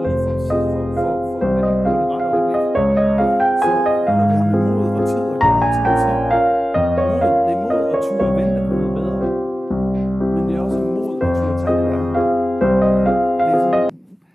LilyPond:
\new Staff \with { instrumentName = "Grand piano" } { \time 3/4 \key f \minor \tempo 4 = 131 << { c''4 ees''4 f''4 | c''8 ees''8 f''8. f''8. ees''8 | des''8 ees''8 f''8 g''8 aes''8 ees''8 | f''2~ f''8 r8 |
bes''8 aes''8 g''4 f''4 | ees''8 des''8 f''4 ees''8 des''8 | des''2 c''4~ | c''2~ c''8 r8 |
c''4 ees''4 f''4 | c''8 ees''8 f''8. f''8. ees''8 | } \\ { f,,4 <c' f' aes'>4 <c' f' aes'>4 | c,4 <c' f' aes'>4 <c' f' aes'>4 | des,4 <c' f' aes'>4 <c' f' aes'>4 | aes,4 <c' f' aes'>4 <c' f' aes'>4 |
bes,,4 <des' f' bes'>4 <des' f' bes'>4 | f,4 <des' f' bes'>4 <des' f' bes'>4 | c,4 <c' f' g'>4 <c' f' g'>4 | c,4 <c' e' g'>4 <c' e' g'>4 |
f,4 <c' f' aes'>4 <c' f' aes'>4 | c,4 <c' f' aes'>4 <c' f' aes'>4 | } >> }